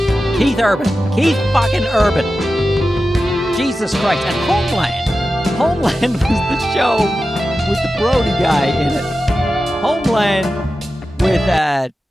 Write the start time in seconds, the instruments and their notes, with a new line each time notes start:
Already playing: lead electric guitar G4
0.08 fingered electric bass A1, clean electric guitar A2 G3 C4 E4, tonewheel organ B3 C4 D4, horn section G4 A4 B4, kick, closed hi-hat
0.28 clean electric guitar G3 C4 E4
0.47 muted clean electric guitar stroke, closed hi-hat
0.85 fingered electric bass G2, muted clean electric guitar stroke, snare, closed hi-hat
1.06 muted clean electric guitar stroke
1.23 clean electric guitar A2 G3 C4 E4, lead electric guitar C5, closed hi-hat
1.44 fingered electric bass G1, muted clean electric guitar stroke
1.62 closed hi-hat
1.83 muted clean electric guitar stroke
1.99 fingered electric bass E2, clean electric guitar A2 G3 C4, tonewheel organ B3 C4 E4, horn section G4 A4 E5, kick, closed hi-hat
2.03 clean electric guitar E4, lead electric guitar A4
2.20 muted clean electric guitar stroke
2.38 clean electric guitar A2 G3 C4 E4, snare
2.43 lead electric guitar G4
2.59 fingered electric bass G1, high tom
2.77 muted clean electric guitar stroke, mid tom
2.81 lead electric guitar F4
2.97 muted clean electric guitar stroke, floor tom
3.14 fingered electric bass F1, clean electric guitar F3 A3 C4 E4, tonewheel organ A3 G4 E5, horn section A4 E5, kick, closed hi-hat
3.35 clean electric guitar A3 C4 E4
3.53 muted clean electric guitar stroke, closed hi-hat
3.92 fingered electric bass D2, lead electric guitar C5 E5, muted clean electric guitar stroke, snare, closed hi-hat
4.12 muted clean electric guitar stroke
4.30 clean electric guitar F3 A3 C4 E4, lead electric guitar F4 D5, closed hi-hat
4.51 fingered electric bass E1, muted clean electric guitar stroke
4.68 closed hi-hat
4.72 lead electric guitar F5
4.89 muted clean electric guitar stroke
5.06 fingered electric bass C2, tonewheel organ E3 A3 G4, clean electric guitar F3 A3 C4 E4, horn section A4 F5, kick, snare, closed hi-hat
5.27 muted clean electric guitar stroke
5.45 clean electric guitar F3 A3 C4 E4, snare, closed hi-hat
5.66 fingered electric bass F1
5.83 muted clean electric guitar stroke, open hi-hat
6.04 muted clean electric guitar stroke
6.20 fingered electric bass F1, clean electric guitar F3 A3 C4 E4, tonewheel organ A3 E4 G4, horn section A4 E5, kick, closed hi-hat
6.25 lead electric guitar A5
6.41 clean electric guitar A3 C4 E4
6.60 lead electric guitar G5, muted clean electric guitar stroke, closed hi-hat
6.83 lead electric guitar A5
6.98 fingered electric bass D2, lead electric guitar G5, muted clean electric guitar stroke, snare, closed hi-hat
7.18 lead electric guitar F5, muted clean electric guitar stroke
7.36 clean electric guitar F3 A3 C4 E4, lead electric guitar E5, closed hi-hat
7.56 fingered electric bass E1, lead electric guitar F5, muted clean electric guitar stroke, snare
7.75 lead electric guitar E5, closed hi-hat
7.95 lead electric guitar D5, muted clean electric guitar stroke
8.12 fingered electric bass C2, tonewheel organ E3 A3 G4, clean electric guitar F3 A3 C4 E4, horn section A4 F5, lead electric guitar F5, kick, snare, closed hi-hat
8.33 muted clean electric guitar stroke
8.51 clean electric guitar F3 A3 C4 E4, snare, closed hi-hat
8.72 fingered electric bass F1
8.90 muted clean electric guitar stroke, open hi-hat
9.11 muted clean electric guitar stroke
9.28 fingered electric bass E1, clean electric guitar E3 G#3 D4 F4, tonewheel organ G#3 D4 F4, horn section F4 G#4 D5, kick, closed hi-hat
9.49 clean electric guitar G#3 D4 F4
9.66 muted clean electric guitar stroke, closed hi-hat
10.04 fingered electric bass D2, muted clean electric guitar stroke, snare, closed hi-hat
10.26 muted clean electric guitar stroke
10.43 clean electric guitar E3 G#3 D4 F4, closed hi-hat
10.64 fingered electric bass D2, muted clean electric guitar stroke
10.81 closed hi-hat
11.02 muted clean electric guitar stroke
11.19 fingered electric bass B1, clean electric guitar E3 G#3 D4 F4, tonewheel organ G#3 D4 G#4, horn section F4 G#4 D5, kick, snare, closed hi-hat
11.24 lead electric guitar E5
11.40 muted clean electric guitar stroke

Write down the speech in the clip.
Keith Urban. Keith fucking Urban. Jesus Christ. And Homeland. Homeland was the show with the Brody guy in it. Homeland with uh,